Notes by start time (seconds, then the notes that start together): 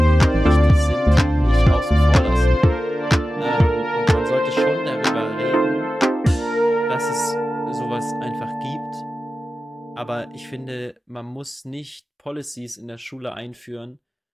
Already playing: D#2 D#3 C4 D#4 G4 C5
0.21 C4 D#4 G4 A#4 D5, kick, clap
0.34 A1
0.45 D2 D3 C4 D4 F4 A4
0.70 D5, kick
1.07 D2 C5
1.18 C4 D4 F4 A4, kick, clap
1.42 A1 D5
1.66 C4 D4 F4 C5, kick
1.91 D2 D5
2.15 C4 D4 F4 A4 C5, kick, clap
2.28 B1
2.63 D3 A#3 D4 F4 A4 A#4 A5, kick
3.00 D5
3.11 A#3 D4 F4 A4, kick, clap
3.36 A#4
3.60 A#3 D4 F4 A4, kick
3.84 A#4
4.08 A#3 D4 F4 A4 C5, kick, clap
4.57 D#3 A3 C4 D#4 F4 A4 C5
4.94 A4
5.05 C4 D#4 F4 A4, clap
5.30 C5
5.53 C4 D#4 F4 A4
5.78 A4
6.02 C4 D#4 F4 G4, clap
6.24 D3 A#3 D4 F4 A#4 A5, kick, crash
6.28 A5